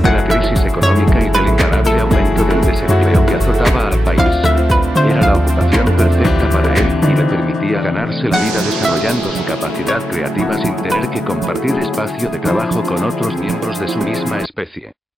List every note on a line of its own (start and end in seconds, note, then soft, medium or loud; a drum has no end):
0.04 0.29 F#1 loud
0.04 4.14 C#3 medium
0.04 4.14 E3 medium
0.04 0.77 F#3 loud
0.04 4.14 F#3 medium
0.04 8.28 A3 medium
0.04 0.77 A3 medium
0.04 2.09 E4 medium
0.04 0.77 E4 medium
0.04 0.18 G#4 medium
0.04 0.78 G#4 loud
0.04 0.18 A4 medium
0.04 0.18 E5 loud
0.04 0.31 F#5 loud
0.04 kick loud
0.04 low conga medium
0.04 shaker medium
0.18 shaker medium
0.30 0.79 F#1 medium
0.30 0.84 E5 loud
0.30 cross-stick loud
0.30 low conga medium
0.30 shaker medium
0.43 0.79 G#4 medium
0.43 0.79 A4 medium
0.43 0.79 E5 medium
0.43 low bongo medium
0.43 shaker soft
0.56 kick loud
0.56 high bongo medium
0.56 shaker medium
0.69 shaker medium
0.81 1.06 F#2 loud
0.81 1.05 G#4 medium
0.81 1.06 A4 medium
0.81 1.36 C#5 loud
0.81 1.06 E5 medium
0.81 shaker medium
0.95 1.78 F#3 medium
0.95 1.01 G#3 medium
0.95 1.78 E4 medium
0.95 1.79 G#4 medium
0.95 shaker medium
1.02 1.81 A3 medium
1.07 1.20 F#1 loud
1.07 1.44 G#4 medium
1.07 1.44 A4 medium
1.07 1.44 E5 loud
1.07 kick loud
1.07 low conga medium
1.07 shaker medium
1.21 1.46 F#1 medium
1.21 low bongo medium
1.21 shaker medium
1.34 1.87 B4 medium
1.34 shaker medium
1.47 1.59 A1 medium
1.47 1.82 G#4 medium
1.47 1.82 A4 medium
1.47 1.82 E5 medium
1.47 low bongo medium
1.47 shaker soft
1.59 kick medium
1.59 clap loud
1.59 high bongo medium
1.59 shaker medium
1.73 1.87 B1 medium
1.73 cross-stick medium
1.73 shaker medium
1.85 2.10 A1 loud
1.85 2.09 G#4 medium
1.85 2.09 A4 medium
1.85 2.34 A4 medium
1.85 2.09 E5 medium
1.85 shaker medium
1.98 shaker medium
2.11 2.36 F#1 loud
2.11 2.73 F#3 loud
2.11 2.74 A3 medium
2.11 2.74 E4 medium
2.11 4.16 F#4 loud
2.11 2.25 G#4 medium
2.11 2.74 G#4 loud
2.11 2.25 A4 medium
2.11 2.25 E5 loud
2.11 kick loud
2.11 low conga medium
2.11 shaker medium
2.25 shaker medium
2.37 2.86 F#1 loud
2.37 low conga medium
2.37 shaker loud
2.50 2.86 G#4 medium
2.50 2.86 A4 medium
2.50 2.86 E5 medium
2.50 cross-stick loud
2.50 low bongo medium
2.50 shaker soft
2.63 kick medium
2.63 high bongo medium
2.63 shaker medium
2.76 shaker medium
2.88 3.26 F#2 loud
2.88 3.71 F#3 medium
2.88 3.72 A3 medium
2.88 3.72 E4 medium
2.88 3.73 F#4 loud
2.88 3.12 G#4 medium
2.88 3.13 A4 medium
2.88 3.13 E5 medium
2.88 shaker medium
3.02 shaker medium
3.14 3.51 G#4 medium
3.14 3.51 A4 medium
3.14 3.51 E5 loud
3.14 kick loud
3.14 low conga medium
3.14 shaker medium
3.28 cross-stick medium
3.28 low bongo medium
3.28 shaker medium
3.40 3.90 F#1 loud
3.40 shaker loud
3.54 3.67 G#4 medium
3.54 3.67 A4 medium
3.54 3.67 E5 medium
3.54 low bongo medium
3.54 shaker medium
3.66 kick loud
3.66 clap medium
3.66 high bongo medium
3.66 shaker medium
3.80 shaker medium
3.92 4.20 A1 medium
3.92 shaker medium
4.05 shaker medium
4.18 4.43 D2 loud
4.18 8.28 C3 medium
4.18 8.28 D3 medium
4.18 8.28 C4 medium
4.18 4.91 C4 medium
4.18 8.28 D4 loud
4.18 4.91 D4 medium
4.18 4.25 E4 medium
4.18 4.32 F4 medium
4.18 4.32 C5 medium
4.18 4.32 E5 loud
4.18 4.45 F5 loud
4.18 kick loud
4.18 low conga medium
4.18 shaker medium
4.26 4.95 F4 loud
4.32 shaker medium
4.44 4.93 D2 loud
4.44 4.71 E5 loud
4.44 cross-stick loud
4.44 low conga medium
4.44 shaker medium
4.57 4.92 F4 medium
4.57 4.93 C5 medium
4.57 4.93 E5 medium
4.57 low bongo medium
4.57 shaker soft
4.70 4.95 B4 medium
4.70 kick loud
4.70 high bongo medium
4.70 shaker medium
4.83 shaker medium
4.95 5.20 D3 loud
4.95 5.19 F4 medium
4.95 5.19 C5 medium
4.95 5.23 C5 medium
4.95 5.20 E5 medium
4.95 shaker medium
5.09 5.91 F3 medium
5.09 5.92 C4 medium
5.09 5.92 D4 medium
5.09 5.92 F4 medium
5.09 shaker medium
5.21 5.34 D2 loud
5.21 5.57 F4 medium
5.21 5.57 C5 medium
5.21 5.58 F5 loud
5.21 7.77 F5 loud
5.21 kick loud
5.21 low conga medium
5.21 shaker medium
5.35 5.59 D2 loud
5.35 low bongo medium
5.35 shaker medium
5.47 shaker loud
5.60 5.72 E2 medium
5.60 5.96 F4 medium
5.60 5.96 C5 medium
5.60 5.96 F5 medium
5.60 low bongo medium
5.60 shaker medium
5.73 kick medium
5.73 clap medium
5.73 high bongo medium
5.73 shaker medium
5.87 5.98 F2 medium
5.87 cross-stick loud
5.87 shaker medium
5.99 6.24 E2 loud
5.99 6.23 F4 medium
5.99 6.23 C5 medium
5.99 6.23 E5 medium
5.99 shaker medium
6.12 shaker medium
6.25 6.49 D2 loud
6.25 6.87 E3 loud
6.25 6.88 C4 loud
6.25 6.88 D4 loud
6.25 6.39 F4 medium
6.25 6.88 G4 loud
6.25 6.39 C5 medium
6.25 6.39 E5 loud
6.25 kick loud
6.25 low conga medium
6.25 shaker medium
6.39 shaker medium
6.50 7.00 D2 loud
6.50 low conga medium
6.50 shaker loud
6.64 6.99 F4 medium
6.64 6.99 C5 medium
6.64 7.00 F5 medium
6.64 cross-stick medium
6.64 low bongo medium
6.64 shaker soft
6.76 kick medium
6.76 clap loud
6.76 high bongo medium
6.76 shaker medium
6.90 shaker medium
7.02 7.27 D3 loud
7.02 7.85 E3 medium
7.02 7.86 C4 medium
7.02 7.86 D4 medium
7.02 7.10 D#4 medium
7.02 7.26 F4 medium
7.02 7.26 C5 medium
7.02 7.26 E5 medium
7.02 shaker medium
7.16 shaker medium
8.30 12.42 C#3 medium
8.30 10.34 F#3 medium
8.30 12.42 F#3 medium
8.30 8.38 G#3 soft
8.30 12.42 A3 medium
8.30 12.42 E4 medium
8.30 10.35 E4 medium
8.30 10.37 G#4 medium
8.30 8.86 F#5 loud
8.30 downlifter medium
8.30 low conga medium
8.30 shaker medium
8.35 10.38 A3 medium
8.35 10.36 G#4 medium
8.46 shaker medium
8.57 low conga medium
8.57 shaker medium
8.71 low bongo medium
8.71 shaker soft
8.83 9.84 E5 loud
8.83 high bongo medium
8.83 shaker medium
8.96 shaker medium
9.09 high bongo soft
9.09 low bongo soft
9.09 shaker medium
9.23 shaker soft
9.35 low conga medium
9.35 shaker medium
9.49 low bongo medium
9.49 shaker soft
9.61 shaker medium
9.75 low bongo medium
9.75 shaker soft
9.87 10.94 C#5 medium
9.87 high bongo medium
9.87 shaker medium
10.00 shaker medium
10.12 shaker medium
10.26 shaker medium
10.37 11.65 F#3 medium
10.37 10.45 G#3 soft
10.37 11.66 E4 medium
10.37 14.46 G#4 medium
10.37 low conga medium
10.37 shaker medium
10.41 11.67 A3 medium
10.41 11.67 F#4 medium
10.52 shaker medium
10.64 low conga medium
10.64 shaker medium
10.78 low bongo medium
10.78 shaker soft
10.90 12.16 B4 medium
10.90 high bongo medium
10.90 shaker medium
11.03 shaker medium
11.16 high bongo soft
11.16 low bongo soft
11.16 shaker medium
11.30 shaker soft
11.42 low conga medium
11.42 shaker medium
11.55 low bongo medium
11.55 shaker medium
11.68 12.45 F#3 medium
11.68 12.46 A3 medium
11.68 12.45 E4 medium
11.68 12.47 G#4 medium
11.68 shaker medium
11.82 low bongo medium
11.82 shaker soft
11.94 high bongo medium
11.94 shaker medium
12.07 shaker medium
12.19 shaker medium
12.33 shaker medium
12.44 14.46 D3 medium
12.44 12.51 E3 medium
12.44 14.46 F3 medium
12.44 14.46 C4 medium
12.44 14.46 D4 medium
12.44 14.46 E4 medium
12.44 low conga medium
12.44 shaker medium
12.48 14.46 F3 medium
12.48 14.46 C5 medium
12.59 shaker medium
12.71 low conga medium
12.71 shaker medium
12.85 low bongo medium
12.85 shaker soft
12.97 high bongo medium
12.97 shaker medium
13.10 shaker medium
13.23 high bongo soft
13.23 low bongo soft
13.23 shaker medium
13.37 shaker soft
13.49 low conga medium
13.49 shaker medium
13.62 low bongo medium
13.62 shaker soft
13.75 shaker medium
13.88 low bongo medium
13.88 shaker soft
14.01 high bongo medium
14.01 shaker medium
14.14 shaker medium
14.26 shaker medium
14.40 shaker medium